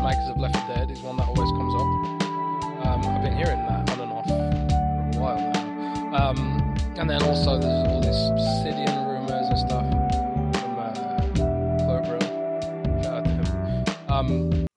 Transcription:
Already playing: G3 E4 A4 B4 G5
0.10 G5, kick, closed hi-hat
0.36 C#2
0.53 A5, snare, clap, closed hi-hat
0.76 kick
0.95 open hi-hat
1.18 kick, snare
1.34 E1 D3 E3 G3 D4 E4, kick, closed hi-hat
1.38 G4 G5 B5
1.79 closed hi-hat
2.02 muted fingered electric bass stroke, snare
2.20 snare, clap, closed hi-hat
2.62 A5, muted fingered electric bass stroke, closed hi-hat
2.85 F#1, kick
3.03 G1 G5, closed hi-hat
3.26 kick
3.43 kick, closed hi-hat
3.69 B1
3.87 snare, clap, closed hi-hat
4.25 D2 F#3 A3 D4, closed hi-hat
4.29 D5 E5
4.40 F#5
4.52 kick, snare
4.69 F#5, kick, closed hi-hat
5.13 closed hi-hat
5.36 muted fingered electric bass stroke, snare
5.54 A5, snare, clap, closed hi-hat
5.95 muted fingered electric bass stroke, closed hi-hat
6.18 B1, kick
6.37 C#2, closed hi-hat
6.59 kick
6.76 kick, closed hi-hat
7.02 D2
7.18 E2 E3 G#3 D4 G#4 D5, snare, clap, closed hi-hat
7.23 E5
7.29 F#5
7.42 kick
7.62 E5, closed hi-hat
7.85 kick, snare
8.00 A1 C#3 G3 A3 B3 G4 B4, kick, closed hi-hat
8.05 C#5 E5
8.14 E5
8.46 G5, closed hi-hat
8.69 muted fingered electric bass stroke, snare
8.87 snare, clap, closed hi-hat
9.23 F5
9.28 F#5, muted fingered electric bass stroke, closed hi-hat
9.51 B1, kick
9.70 C#2 F#5, closed hi-hat
9.92 kick
10.10 kick, closed hi-hat
10.36 D2 G5
10.53 snare, clap, closed hi-hat
10.95 F#5, closed hi-hat
11.18 kick, snare
11.34 E1 E3 D4, kick, closed hi-hat
11.38 G4 E5 F#5
11.79 closed hi-hat
12.03 muted fingered electric bass stroke, snare
12.21 snare, clap, closed hi-hat
12.62 muted fingered electric bass stroke, closed hi-hat
12.85 F#1, kick
13.03 closed hi-hat
13.25 E2, kick, snare
13.43 F#2, kick, closed hi-hat
13.69 B1
13.86 muted fingered electric bass stroke, snare, clap, closed hi-hat
14.09 B1, kick
14.27 E2 E3 D4 G4, open hi-hat
14.31 D5
14.52 kick, snare

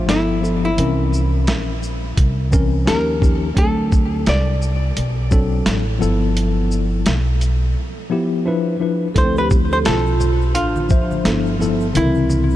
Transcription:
0.07 G1 F3 B3 E4 A4, snare, closed hi-hat
0.41 F3 B3 E4 A4, shaker
0.65 E4
0.77 C2 E3 C4 C#4 A#4, closed hi-hat
1.13 shaker
1.47 A#1, snare, closed hi-hat
1.83 shaker
2.17 C2, kick, closed hi-hat
2.51 E3 C4 C#4 A#4, kick, shaker
2.85 D#2 F3 C#4 D#4 G4 A#4, snare, closed hi-hat
3.20 F3 C#4 D#4 G4, kick, shaker
3.55 D2 F#3 C4 D4 A4, kick, closed hi-hat
3.92 kick, shaker
4.26 C2 D5, snare, closed hi-hat
4.62 shaker
4.97 B1, closed hi-hat
5.31 F#3 C4 D4 A4, kick, shaker
5.66 A1, snare, closed hi-hat
5.99 G1 F3 B3 E4 A4, shaker
6.37 closed hi-hat
6.71 shaker
7.06 B1, snare, closed hi-hat
7.41 closed hi-hat, shaker
8.10 F3 B3 E4 G4
8.45 F3 D4 E4 B4
8.80 F3 D4 E4 B4
9.14 D2 F3 D4 E4 A4 B4 C5, kick, closed hi-hat, shaker
9.24 C4
9.35 G4 B4, shaker
9.50 kick, low conga, shaker
9.70 A4 C5, shaker
9.84 B1 F4 A4, snare, closed hi-hat, high conga, shaker
10.06 shaker
10.20 high conga, low conga, shaker
10.42 shaker
10.53 A1 D4 F4, closed hi-hat, shaker
10.76 high conga, shaker
10.89 F3 D4 E5, kick, shaker
10.91 C5, shaker
11.11 high conga, shaker
11.24 G1 F3 B3 E4 A4, snare, closed hi-hat, shaker
11.46 shaker
11.59 F3 B3 E4 A4, low conga, shaker
11.80 shaker
11.93 C2 C#3 D#3 C4 E4 A#4, closed hi-hat, shaker
12.00 E3
12.15 shaker
12.29 low conga, shaker
12.50 shaker

